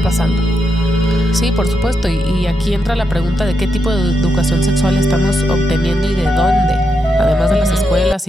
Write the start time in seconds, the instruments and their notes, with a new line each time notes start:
Already playing: analog synth bass A1, ambient pad E3 A3 G#4 C#5
2.04 analog synth bass G1, ambient pad D3
2.24 ambient pad B3
3.43 ambient pad G4 D5
6.25 analog synth bass A1, ambient pad E3, soft synth lead F#5
6.60 ambient pad C#5
6.65 ambient pad G#4
6.80 ambient pad A3
7.04 soft synth lead E5
7.30 soft synth lead D#5
7.83 soft synth lead C#5